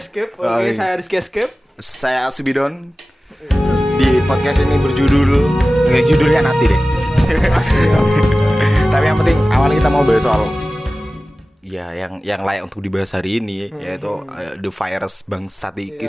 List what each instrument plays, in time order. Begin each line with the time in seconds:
1.41 closed hi-hat
1.94 closed hi-hat
2.46 closed hi-hat
2.99 closed hi-hat
3.50 upright bass F#1, reed electric piano D#3 F#3 A#3 C#4 F#4, violin section G#4 G#5, alto flute G#4, string section A#4 F#5 D#6, kick, closed hi-hat, cowbell
3.66 closed hi-hat
3.77 upright bass F#2, closed hi-hat
3.92 closed hi-hat
4.03 upright bass F#1, kick, snare, cowbell
4.19 closed hi-hat
4.30 upright bass F#2, closed hi-hat
4.45 closed hi-hat
4.56 upright bass F#1, alto flute F#4, kick, closed hi-hat, cowbell
4.71 closed hi-hat
4.82 upright bass F#2, closed hi-hat
4.97 upright bass F#2, closed hi-hat
5.08 upright bass F#1, kick, snare, cowbell
5.23 closed hi-hat
5.34 upright bass B1, reed electric piano D#3 F#3 A#3 B3 F#4, alto flute F#4, violin section A#4 A#5, string section A#4 A#5 D#6, kick, open hi-hat
5.50 closed hi-hat
5.60 alto flute B4, kick, closed hi-hat, cowbell
5.75 closed hi-hat
5.86 upright bass B2, alto flute A#4, closed hi-hat
6.01 closed hi-hat
6.13 upright bass B1, kick, snare, cowbell
6.28 closed hi-hat
6.39 upright bass B2, closed hi-hat
6.53 closed hi-hat
6.65 upright bass B1, kick, closed hi-hat, cowbell
6.80 closed hi-hat
6.92 upright bass B2, closed hi-hat
7.06 upright bass B2, closed hi-hat
7.18 upright bass B1, kick, snare, cowbell
7.33 violin section F4 F5, closed hi-hat
7.43 upright bass B2, violin section F#4 F#5, kick, open hi-hat
7.53 violin section G#4 G#5
7.59 violin section A#4 A#5, closed hi-hat
7.70 upright bass G#1, reed electric piano D#3 F#3 G#3 C4 F4, string section G#4 F#5 C6, alto flute G#4, violin section C5 C6, kick, closed hi-hat, cowbell
7.79 reed electric piano F#4
7.85 closed hi-hat
7.96 upright bass G#2, closed hi-hat
8.11 closed hi-hat
8.23 upright bass G#1, kick, snare, cowbell
8.38 closed hi-hat
8.49 upright bass G#2, closed hi-hat
8.64 closed hi-hat
8.76 upright bass G#1, alto flute F#4, kick, closed hi-hat, cowbell
8.91 closed hi-hat
9.02 upright bass G#2, closed hi-hat
9.17 upright bass G#2, closed hi-hat
9.28 upright bass G#1, alto flute G#4, kick, snare, cowbell
9.43 closed hi-hat
9.53 upright bass C#3, reed electric piano D#3 G#3 B3 C#4 F#4, alto flute F#4, string section B4 F#5 D#6, violin section C#5 C#6, kick, open hi-hat
9.69 closed hi-hat
9.81 kick, closed hi-hat, cowbell
9.96 closed hi-hat
10.07 upright bass C#3, closed hi-hat
10.22 closed hi-hat
10.33 upright bass C#2, kick, snare, cowbell
10.48 closed hi-hat
10.59 upright bass C#3, closed hi-hat
10.74 closed hi-hat
10.86 upright bass C#2, kick, closed hi-hat, cowbell
11.01 closed hi-hat
11.12 upright bass C#3, reed electric piano D#3 G#3 B3 C#4 F4, closed hi-hat
11.20 reed electric piano F#4
11.27 upright bass C#3, closed hi-hat
11.39 upright bass C#2, kick, snare, cowbell
11.53 closed hi-hat
11.65 upright bass C#3, kick, open hi-hat
11.80 closed hi-hat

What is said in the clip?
Escape. Oh, Oke, iya. saya Rizky Escape. Saya Subidon. Terus. Di podcast ini berjudul Nggak, judulnya nanti deh. Ya. Ya, ya. Tapi yang penting awalnya kita mau bahas soal ya yang yang layak untuk dibahas hari ini yaitu uh, the virus bangsat iki Iya,